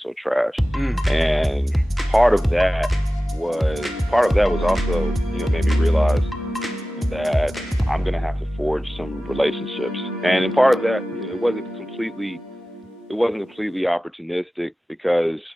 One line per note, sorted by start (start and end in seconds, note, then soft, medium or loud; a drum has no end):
0.58 1.03 G1 medium
0.58 6.18 F5 medium
0.58 kick loud
0.74 low woodblock soft
0.98 low woodblock medium
0.98 shaker medium
1.04 1.52 G1 loud
1.04 clap loud
1.21 shaker soft
1.44 kick medium
1.44 shaker medium
1.51 1.88 D2 medium
1.67 shaker soft
1.75 kick loud
1.90 2.43 F1 medium
1.90 shaker medium
1.98 clap loud
1.98 low woodblock soft
2.14 shaker soft
2.37 shaker medium
2.44 2.90 G1 medium
2.44 6.17 G3 medium
2.44 kick loud
2.60 4.30 D4 medium
2.60 low woodblock soft
2.74 6.16 A#3 medium
2.83 6.17 A#4 medium
2.83 low woodblock medium
2.83 shaker medium
2.90 3.36 G1 medium
2.90 clap loud
3.05 5.07 F4 medium
3.05 shaker soft
3.29 shaker medium
3.52 shaker soft
3.61 kick loud
3.76 shaker medium
3.84 clap loud
3.99 kick medium
3.99 shaker soft
4.23 shaker medium
4.30 4.76 D#1 medium
4.30 kick loud
4.46 low woodblock soft
4.69 low woodblock medium
4.69 shaker medium
4.76 5.25 D#1 loud
4.76 6.17 C4 medium
4.76 6.17 D#4 medium
4.76 clap loud
4.93 shaker soft
5.16 kick medium
5.16 shaker medium
5.24 5.60 A#1 medium
5.39 shaker soft
5.47 kick loud
5.62 6.15 C2 medium
5.62 shaker medium
5.70 clap loud
5.70 low woodblock soft
5.86 shaker soft
6.09 shaker medium
6.17 kick loud
6.32 low woodblock soft
6.55 low woodblock medium
6.55 shaker medium
6.63 clap loud
6.78 shaker soft
7.02 kick medium
7.02 shaker medium
7.25 shaker soft
7.33 kick loud
7.48 shaker medium
7.56 clap loud
7.71 kick medium
7.71 shaker soft
7.80 9.38 G1 medium
7.80 10.99 G3 medium
7.80 kick loud
7.90 11.09 A#3 medium
8.21 11.40 D4 medium
8.25 11.44 F4 medium
8.33 11.52 A#4 medium